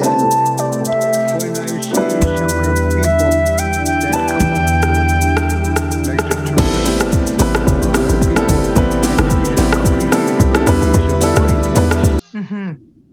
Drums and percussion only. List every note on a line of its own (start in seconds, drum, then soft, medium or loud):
0.04 shaker medium
0.19 shaker soft
0.31 shaker medium
0.46 shaker medium
0.58 shaker medium
0.72 shaker soft
0.85 shaker medium
1.01 shaker soft
1.13 shaker medium
1.28 shaker medium
1.40 shaker medium
1.55 shaker medium
1.68 shaker medium
1.83 shaker medium
1.95 shaker medium
2.10 shaker soft
2.22 shaker medium
2.37 shaker soft
2.49 shaker medium
2.64 shaker medium
2.76 shaker medium
2.90 shaker soft
3.03 shaker medium
3.19 shaker soft
3.31 shaker medium
3.46 shaker medium
3.58 shaker medium
3.73 shaker medium
3.86 shaker medium
4.01 shaker medium
4.13 shaker loud
4.28 shaker soft
4.40 shaker medium
4.55 shaker soft
4.67 shaker medium
4.82 cross-stick medium
4.82 shaker medium
4.94 shaker medium
5.09 shaker soft
5.21 shaker medium
5.37 cross-stick loud
5.37 shaker medium
5.50 shaker medium
5.64 shaker medium
5.76 cross-stick medium
5.76 shaker medium
5.91 shaker medium
6.04 shaker medium
6.19 cross-stick medium
6.19 shaker medium
6.31 cross-stick medium
6.31 shaker loud
6.46 shaker soft
6.58 kick loud
6.58 crash loud
6.58 shaker medium
6.73 shaker soft
6.86 open hi-hat medium
6.86 shaker loud
7.00 cross-stick medium
7.00 shaker medium
7.12 kick medium
7.12 shaker medium
7.27 shaker medium
7.39 open hi-hat medium
7.39 shaker medium
7.55 cross-stick loud
7.55 shaker medium
7.67 kick loud
7.67 shaker medium
7.82 shaker medium
7.94 cross-stick loud
7.94 open hi-hat medium
7.94 shaker medium
8.09 shaker medium
8.22 kick loud
8.22 shaker medium
8.36 cross-stick loud
8.36 shaker medium
8.49 kick loud
8.49 open hi-hat medium
8.49 shaker loud
8.64 shaker soft
8.76 kick loud
8.76 shaker medium
8.91 shaker soft
9.03 open hi-hat medium
9.03 shaker medium
9.18 cross-stick loud
9.18 shaker medium
9.30 kick loud
9.30 shaker medium
9.45 shaker medium
9.57 open hi-hat medium
9.57 shaker loud
9.72 cross-stick loud
9.72 shaker medium
9.85 kick loud
9.85 shaker medium
10.00 shaker medium
10.12 cross-stick medium
10.12 open hi-hat medium
10.12 shaker medium
10.27 shaker medium
10.40 kick loud
10.40 shaker medium
10.55 cross-stick loud
10.55 shaker medium
10.67 kick loud
10.67 cross-stick medium
10.67 open hi-hat medium
10.67 shaker loud
10.82 shaker soft
10.94 kick loud
10.94 shaker medium
11.09 shaker soft
11.21 open hi-hat medium
11.21 shaker medium
11.36 cross-stick loud
11.36 shaker medium
11.48 kick loud
11.48 shaker medium
11.63 shaker medium
11.76 open hi-hat medium
11.76 shaker medium
11.91 cross-stick loud
11.91 shaker medium
12.03 kick loud
12.03 shaker medium